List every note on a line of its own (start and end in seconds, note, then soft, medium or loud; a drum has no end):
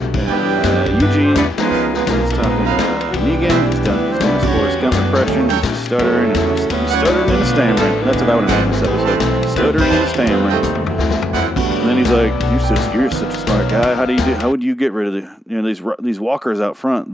0.00 0.24 B1 medium
0.00 0.14 B2 medium
0.00 0.14 D3 medium
0.00 0.14 G3 medium
0.00 0.16 G3 medium
0.00 0.14 A3 medium
0.00 0.14 B3 medium
0.00 0.17 B3 medium
0.00 0.17 F#4 soft
0.00 0.15 G4 medium
0.00 0.17 A4 medium
0.14 0.26 G3 soft
0.14 0.27 D4 soft
0.14 0.27 E4 soft
0.14 0.27 B4 medium
0.14 kick medium
0.14 crash medium
0.26 0.62 E2 medium
0.26 0.95 B2 medium
0.26 0.94 D3 medium
0.26 0.52 E3 soft
0.26 0.96 E3 medium
0.26 0.96 B3 medium
0.26 0.52 B3 soft
0.26 0.96 D4 medium
0.26 1.27 E4 medium
0.26 0.94 G4 medium
0.26 0.96 G4 medium
0.26 1.27 B4 medium
0.26 1.27 D5 medium
0.26 1.27 G5 loud
0.26 kick soft
0.30 0.53 D4 medium
0.30 0.53 G4 soft
0.63 0.98 F#2 medium
0.63 0.87 E3 medium
0.63 0.88 B3 soft
0.63 0.88 D4 soft
0.63 0.88 G4 medium
0.63 kick soft
0.63 snare medium
0.63 hi-hat pedal medium
0.63 ride medium
0.86 kick soft
0.86 ride soft
0.99 1.34 G2 medium
0.99 1.20 D3 medium
0.99 1.24 E3 soft
0.99 1.20 G3 medium
0.99 1.21 G3 medium
0.99 1.20 B3 medium
0.99 1.24 B3 soft
0.99 1.21 D4 medium
0.99 1.24 D4 soft
0.99 1.21 E4 medium
0.99 1.25 G4 soft
0.99 1.21 B4 loud
0.99 kick soft
0.99 ride medium
1.23 1.36 A3 medium
1.23 1.35 C4 medium
1.23 1.36 D4 medium
1.23 1.36 F#4 medium
1.23 1.36 C5 medium
1.35 1.56 E2 medium
1.35 1.59 E3 medium
1.35 1.45 G3 medium
1.35 1.45 B3 medium
1.35 1.59 B3 medium
1.35 1.46 B3 medium
1.35 1.45 D4 medium
1.35 1.60 D4 medium
1.35 1.46 E4 medium
1.35 1.46 G4 medium
1.35 1.60 G4 medium
1.35 1.46 D5 loud
1.35 kick soft
1.35 snare medium
1.35 hi-hat pedal medium
1.35 ride medium
1.57 1.91 F3 medium
1.57 2.04 F3 medium
1.57 1.91 G#3 medium
1.57 1.92 G#3 medium
1.57 1.91 B3 medium
1.57 2.04 B3 soft
1.57 2.04 C#4 medium
1.57 2.04 D#4 medium
1.57 1.92 D#4 medium
1.57 1.92 F4 medium
1.57 2.05 B4 medium
1.57 1.92 B4 loud
1.57 muted upright bass stroke soft
1.57 snare medium
1.57 ride medium
1.70 2.05 C#2 medium
1.70 1.95 C#3 soft
1.70 1.95 B3 soft
1.70 1.86 D#4 medium
1.70 1.96 F4 medium
1.70 1.86 A#4 medium
1.70 1.96 A#4 soft
1.70 1.86 B4 medium
1.70 1.86 F5 medium
1.94 2.06 F3 medium
1.94 2.06 G#3 medium
1.94 2.07 G#3 medium
1.94 2.06 B3 medium
1.94 2.07 D#4 medium
1.94 2.07 F4 medium
1.94 2.07 B4 medium
1.94 snare soft
2.06 2.41 B1 medium
2.06 2.28 B2 medium
2.06 2.30 C#3 soft
2.06 2.28 F3 medium
2.06 2.28 G#3 medium
2.06 2.28 A#3 medium
2.06 2.31 B3 medium
2.06 2.28 D#4 medium
2.06 2.31 F4 medium
2.06 2.28 F4 medium
2.06 2.28 A#4 medium
2.06 2.31 A#4 medium
2.06 kick soft
2.06 snare medium
2.06 hi-hat pedal medium
2.06 ride medium
2.30 2.97 F3 medium
2.30 2.97 G#3 medium
2.30 2.98 G#3 medium
2.30 2.97 B3 medium
2.30 2.98 D#4 medium
2.30 2.98 F4 medium
2.30 2.98 B4 medium
2.30 ride soft
2.42 2.77 A#1 medium
2.42 2.66 C#3 soft
2.42 2.67 B3 soft
2.42 2.67 F4 soft
2.42 2.67 A#4 soft
2.42 kick soft
2.42 ride medium
2.64 3.11 D#4 medium
2.64 3.11 B4 medium
2.64 3.11 F5 loud
2.64 3.11 A#5 medium
2.78 3.13 C#2 medium
2.78 3.02 C#3 medium
2.78 3.02 B3 medium
2.78 3.02 F4 medium
2.78 3.03 A#4 medium
2.78 kick soft
2.78 snare medium
2.78 hi-hat pedal medium
2.78 ride medium
3.01 ride soft
3.10 3.48 C2 medium
3.10 3.37 C3 soft
3.10 3.14 F#4 medium
3.10 kick soft
3.14 3.86 B2 medium
3.14 3.38 E3 soft
3.14 3.84 E3 medium
3.14 3.86 E3 medium
3.14 3.84 G3 medium
3.14 3.38 B3 soft
3.14 3.86 B3 medium
3.14 3.38 D4 soft
3.14 3.86 D4 medium
3.14 3.86 G4 medium
3.14 ride medium
3.48 3.84 B1 medium
3.48 3.73 C3 medium
3.48 3.73 E3 medium
3.48 3.70 E3 medium
3.48 3.73 B3 medium
3.48 3.70 B3 medium
3.48 3.70 C4 soft
3.48 3.64 D4 medium
3.48 3.73 D4 medium
3.48 3.70 D4 soft
3.48 3.70 G4 medium
3.48 3.64 B4 medium
3.48 3.64 C5 medium
3.48 3.64 E5 medium
3.48 kick soft
3.48 snare medium
3.48 hi-hat pedal medium
3.48 ride medium
3.72 ride soft
3.85 4.19 D2 medium
3.85 4.09 C3 soft
3.85 4.07 E3 medium
3.85 4.09 E3 soft
3.85 4.07 G3 medium
3.85 4.09 G3 medium
3.85 4.07 B3 medium
3.85 4.09 B3 soft
3.85 4.10 D4 medium
3.85 4.09 D4 medium
3.85 4.09 E4 medium
3.85 4.09 B4 loud
3.85 kick soft
3.85 ride medium
4.08 4.21 E3 medium
4.08 4.20 G3 medium
4.08 4.23 G3 medium
4.08 4.21 C4 medium
4.08 4.23 D4 medium
4.08 4.22 E4 medium
4.08 4.22 C5 medium
4.20 4.55 C2 medium
4.20 4.44 C3 medium
4.20 4.45 E3 medium
4.20 4.42 G3 medium
4.20 4.44 B3 medium
4.20 4.45 B3 medium
4.20 4.44 B3 medium
4.20 4.43 D4 medium
4.20 4.45 D4 medium
4.20 4.44 E4 medium
4.20 4.44 G4 medium
4.20 4.45 D5 loud
4.20 kick soft
4.20 snare medium
4.20 hi-hat pedal medium
4.20 ride medium
4.42 4.77 D3 medium
4.42 4.54 E3 medium
4.42 4.55 G3 medium
4.42 4.77 G3 medium
4.42 4.55 B3 medium
4.42 4.80 B3 medium
4.42 4.79 C#4 medium
4.42 4.55 D4 medium
4.42 4.55 F#4 medium
4.42 4.80 F#4 medium
4.42 kick medium
4.42 crash medium
4.46 4.80 G4 medium
4.46 4.80 C#5 loud
4.55 4.90 E2 medium
4.55 4.80 E3 soft
4.55 4.80 G3 soft
4.55 4.81 D4 soft
4.55 4.81 F#4 soft
4.78 4.90 D3 medium
4.78 4.90 G3 medium
4.78 4.92 G3 medium
4.78 4.90 B3 medium
4.78 4.92 D4 medium
4.78 4.92 F#4 medium
4.78 4.92 B4 medium
4.91 5.26 F#2 medium
4.91 5.12 D3 medium
4.91 5.15 E3 soft
4.91 5.13 G3 medium
4.91 5.16 G3 medium
4.91 5.14 G3 medium
4.91 5.12 B3 medium
4.91 5.16 D4 medium
4.91 5.14 D4 medium
4.91 5.16 F#4 medium
4.91 5.14 F#4 medium
4.91 5.14 B4 medium
4.91 kick soft
4.91 snare medium
4.91 hi-hat pedal medium
4.91 ride medium
5.14 5.56 A#2 medium
5.14 5.56 C#3 medium
5.14 5.58 G3 medium
5.14 5.56 A3 medium
5.14 5.58 C#4 medium
5.14 5.57 D#4 medium
5.14 5.58 A4 medium
5.14 snare medium
5.27 5.62 D#2 medium
5.27 5.51 D#3 soft
5.27 5.48 D#3 medium
5.27 5.48 A3 medium
5.27 5.52 A3 soft
5.27 5.48 A#3 medium
5.27 5.48 C#4 medium
5.27 5.52 C#4 soft
5.27 5.48 G4 medium
5.27 5.52 G4 soft
5.27 kick soft
5.27 ride medium
5.50 5.59 D#4 medium
5.50 5.59 A4 medium
5.50 5.59 C#5 medium
5.50 5.59 G5 loud
5.50 ride soft
5.62 5.98 A#2 medium
5.62 5.87 D#3 medium
5.62 5.87 A3 medium
5.62 5.87 C#4 medium
5.62 5.88 G4 medium
5.62 kick soft
5.62 snare medium
5.62 hi-hat pedal medium
5.62 ride medium
5.86 ride soft
5.98 6.33 F#2 medium
5.98 6.66 C#3 medium
5.98 6.22 D3 soft
5.98 6.66 F#3 medium
5.98 6.23 F#3 soft
5.98 6.67 F#3 medium
5.98 6.66 A3 medium
5.98 6.23 C#4 soft
5.98 6.67 C#4 medium
5.98 6.67 E4 medium
5.98 6.23 E4 soft
5.98 6.67 A4 medium
5.98 kick soft
5.98 ride medium
6.34 6.69 E2 medium
6.34 6.58 D3 soft
6.34 6.59 F#3 medium
6.34 6.59 C#4 medium
6.34 6.59 E4 medium
6.34 kick soft
6.34 snare medium
6.34 hi-hat pedal medium
6.34 ride medium
6.57 ride soft
6.69 7.04 D2 medium
6.69 6.94 D3 soft
6.69 6.94 F#3 soft
6.69 6.94 G3 medium
6.69 6.93 B3 medium
6.69 6.95 C#4 soft
6.69 6.94 C#4 medium
6.69 6.92 E4 medium
6.69 6.95 E4 soft
6.69 6.93 B4 medium
6.69 kick soft
6.69 ride medium
6.91 7.04 F#3 medium
6.91 7.04 A3 medium
6.91 7.05 A3 medium
6.91 7.06 C#4 medium
6.91 7.01 E4 medium
6.91 7.05 E4 medium
6.91 7.05 F#4 medium
6.91 7.01 C#5 medium
6.91 7.07 C#5 medium
6.91 7.01 D5 medium
6.91 7.01 F#5 loud
7.05 7.26 C#2 medium
7.05 7.30 D3 medium
7.05 7.28 F#3 medium
7.05 7.30 F#3 medium
7.05 7.28 A3 medium
7.05 7.30 C#4 medium
7.05 7.28 D4 medium
7.05 7.28 E4 medium
7.05 7.31 E4 medium
7.05 7.28 F#4 medium
7.05 7.28 D5 medium
7.05 kick soft
7.05 snare medium
7.05 hi-hat pedal medium
7.05 ride medium
7.28 7.62 D3 medium
7.28 7.75 D3 soft
7.28 7.63 F3 medium
7.28 7.75 F3 soft
7.28 7.75 A3 soft
7.28 7.65 A3 medium
7.28 7.63 B3 medium
7.28 7.75 B3 soft
7.28 7.65 D4 medium
7.28 7.75 F4 medium
7.28 7.65 F4 medium
7.28 7.65 B4 loud
7.28 muted upright bass stroke soft
7.28 kick medium
7.28 crash medium
7.40 7.76 B1 medium
7.40 7.66 B2 soft
7.40 7.66 F3 soft
7.40 7.67 A3 soft
7.45 7.67 D4 medium
7.64 7.75 D3 medium
7.64 7.75 F3 medium
7.64 7.78 A3 medium
7.64 7.76 B3 medium
7.64 7.78 D4 medium
7.64 7.78 F4 medium
7.64 7.78 B4 medium
7.76 8.12 A1 medium
7.76 8.02 B2 soft
7.76 7.97 D3 medium
7.76 7.98 F3 medium
7.76 8.02 F3 medium
7.76 7.99 F3 medium
7.76 7.98 A3 medium
7.76 8.02 A3 medium
7.76 7.99 B3 medium
7.76 7.99 D4 medium
7.76 7.92 F4 medium
7.76 7.99 A4 loud
7.76 7.92 B4 medium
7.76 7.92 D5 medium
7.76 7.92 A5 medium
7.76 kick soft
7.76 snare medium
7.76 hi-hat pedal medium
7.76 ride medium
7.80 8.03 D4 medium
7.99 8.71 D3 medium
7.99 8.71 G#3 medium
7.99 8.72 G#3 medium
7.99 8.71 B3 medium
7.99 8.72 D4 medium
7.99 8.72 E4 medium
7.99 8.72 B4 medium
8.13 8.47 E1 medium
8.13 8.37 E3 soft
8.13 8.38 C4 soft
8.13 8.38 D4 soft
8.13 8.38 G#4 soft
8.13 kick soft
8.13 ride medium
8.48 8.83 G#1 medium
8.48 8.72 E3 medium
8.48 8.73 C4 medium
8.48 8.73 D4 medium
8.48 8.63 E4 medium
8.48 8.73 G#4 medium
8.48 8.63 C5 medium
8.48 8.63 D5 medium
8.48 8.63 F#5 loud
8.48 kick soft
8.48 snare medium
8.48 hi-hat pedal medium
8.48 ride medium
8.71 9.18 E3 medium
8.71 9.18 A3 medium
8.71 9.18 C4 medium
8.71 9.18 G4 medium
8.71 9.18 B4 medium
8.71 snare medium
8.84 9.19 A1 medium
8.84 9.52 E3 medium
8.84 9.53 G3 medium
8.84 9.52 A3 medium
8.84 9.08 A3 medium
8.84 9.52 C4 medium
8.84 9.09 C4 soft
8.84 9.53 C4 medium
8.84 9.52 E4 medium
8.84 9.09 G4 medium
8.84 9.53 A4 medium
8.84 9.09 B4 medium
8.84 kick soft
8.84 ride medium
9.05 9.15 G4 medium
9.05 9.15 B4 medium
9.05 9.15 C5 medium
9.05 9.15 A5 medium
9.20 9.54 B1 medium
9.20 9.44 A3 medium
9.20 9.44 C4 medium
9.20 9.44 G4 medium
9.20 9.45 B4 medium
9.20 kick soft
9.20 snare medium
9.20 hi-hat pedal medium
9.20 ride medium
9.43 ride soft
9.55 9.90 D2 medium
9.55 9.66 E3 medium
9.55 9.66 G3 medium
9.55 9.79 A3 soft
9.55 9.66 B3 medium
9.55 9.80 C4 soft
9.55 9.67 C4 medium
9.55 9.67 E4 medium
9.55 9.80 G4 soft
9.55 9.67 B4 loud
9.55 9.81 B4 soft
9.55 kick soft
9.55 ride medium
9.77 10.10 E3 medium
9.77 10.11 G3 medium
9.77 10.12 G3 medium
9.77 10.11 C4 medium
9.77 10.12 E4 medium
9.77 10.12 B4 medium
9.77 10.12 C5 loud
9.77 kick medium
9.77 crash medium
9.90 10.25 E2 medium
9.90 10.15 A3 soft
9.90 10.15 C4 medium
9.90 10.06 G4 medium
9.90 10.16 G4 medium
9.90 10.06 B4 medium
9.90 10.16 B4 medium
9.90 10.06 C5 medium
9.90 10.06 A5 medium
9.90 hi-hat pedal medium
10.14 10.60 D#3 medium
10.14 10.60 G3 medium
10.14 10.60 A3 soft
10.14 10.60 C4 medium
10.14 10.61 F4 medium
10.14 ride soft
10.26 10.61 F2 medium
10.26 10.50 F3 soft
10.26 10.48 G3 medium
10.26 10.51 A3 medium
10.26 10.48 B3 medium
10.26 10.49 C4 medium
10.26 10.51 D#4 medium
10.26 10.49 D#4 medium
10.26 10.52 G4 soft
10.26 10.49 B4 medium
10.26 kick soft
10.26 ride medium
10.48 10.83 C3 medium
10.48 10.83 D#3 medium
10.48 10.84 G3 medium
10.48 10.83 A3 medium
10.48 10.83 C4 medium
10.48 10.83 D#4 medium
10.48 10.58 F4 medium
10.48 10.58 A4 medium
10.48 10.83 A4 medium
10.48 10.58 D#5 medium
10.48 10.58 G5 medium
10.62 10.97 D#2 medium
10.62 10.86 F3 medium
10.62 10.86 A3 medium
10.62 10.87 D#4 medium
10.62 10.87 G4 medium
10.62 hi-hat pedal medium
10.62 mid tom soft
10.75 floor tom medium
10.86 11.53 A2 medium
10.86 11.52 C3 medium
10.86 11.53 E3 medium
10.86 11.53 F#3 medium
10.86 11.53 A3 medium
10.86 11.53 C4 medium
10.86 11.53 E4 medium
10.86 floor tom medium
10.98 11.19 D2 medium
10.98 11.22 D3 soft
10.98 11.22 F#3 medium
10.98 11.23 C4 soft
10.98 11.23 E4 medium
10.98 snare medium
11.10 snare medium
11.20 muted upright bass stroke soft
11.20 floor tom medium
11.33 11.68 E2 medium
11.33 11.57 D3 medium
11.33 11.57 F#3 medium
11.33 11.58 C4 medium
11.33 11.49 E4 medium
11.33 11.58 E4 medium
11.33 11.48 C5 medium
11.33 11.48 D5 medium
11.33 11.48 F#5 loud
11.33 snare medium
11.33 hi-hat pedal medium
11.56 12.02 D3 medium
11.56 12.02 G3 medium
11.56 11.90 A3 medium
11.56 11.91 B3 medium
11.56 12.03 F#4 medium
11.56 kick medium
11.56 crash medium
11.69 12.04 G2 medium
11.69 11.93 G3 medium
11.69 13.10 B3 medium
11.69 11.93 B3 medium
11.69 14.51 D4 medium
11.69 11.94 F#4 soft
11.69 13.10 A4 medium
11.69 11.94 A4 medium
11.69 13.10 D5 medium
11.69 kick soft
11.92 13.08 F#3 soft
11.92 13.08 A3 soft
11.92 13.08 B3 soft
12.05 12.39 C2 medium
12.05 12.29 G3 medium
12.05 12.29 B3 soft
12.05 12.29 F#4 medium
12.05 12.30 A4 medium
12.05 12.60 F#5 medium
12.05 kick soft
12.05 snare medium
12.05 hi-hat pedal medium
12.05 ride medium
12.40 12.75 B1 medium
12.40 12.64 G3 soft
12.40 12.65 B3 soft
12.40 12.65 F#4 soft
12.40 12.65 A4 soft
12.40 kick soft
12.40 ride medium
12.64 12.96 G5 medium
12.76 12.87 A1 medium
12.76 13.00 G3 medium
12.76 13.00 B3 medium
12.76 13.00 F#4 medium
12.76 13.01 A4 medium
12.76 kick soft
12.76 snare medium
12.76 hi-hat pedal medium
12.76 ride medium
12.87 12.99 G1 medium
12.99 13.10 F#1 medium
12.99 13.44 F5 medium
13.10 13.46 G1 medium
13.10 13.35 G2 soft
13.10 13.66 D#3 soft
13.10 13.67 F3 soft
13.10 13.36 F3 soft
13.10 13.67 B3 soft
13.10 13.36 B3 soft
13.10 14.52 D#4 medium
13.10 14.52 B4 medium
13.10 14.52 F5 medium
13.10 kick soft
13.10 ride medium
13.15 13.37 D#4 soft
13.34 ride soft
13.47 13.81 B1 medium
13.47 13.71 G2 medium
13.47 13.71 F3 medium
13.47 13.72 B3 medium
13.47 13.72 D#4 medium
13.47 13.69 C#5 medium
13.47 kick soft
13.47 snare medium
13.47 hi-hat pedal medium
13.47 ride medium
13.69 13.82 D#3 soft
13.69 13.82 F3 soft
13.69 13.82 B3 soft
13.69 13.83 D#5 medium
13.69 ride soft
13.82 14.03 C#2 medium
13.82 14.06 G2 soft
13.82 14.07 F3 soft
13.82 14.07 B3 soft
13.82 14.08 D#4 medium
13.82 kick soft
13.82 ride medium
14.04 muted upright bass stroke soft
14.18 14.52 D#2 medium
14.18 14.42 G2 medium
14.18 14.42 F3 medium
14.18 14.43 B3 soft
14.18 14.43 D#4 medium
14.18 14.52 G5 medium
14.18 kick soft
14.18 snare medium
14.18 hi-hat pedal medium
14.18 ride medium
14.40 ride soft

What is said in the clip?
And uh, Eugene is talking to Negan. He's done. He's doing his Forrest Gump impression. He's just stuttering and a, he's stuttering and a stammering. That's what I would have named this episode: stuttering and a stammering. And then he's like, "You're you're such a smart guy. How do you do? How would you get rid of the you know these these walkers out front?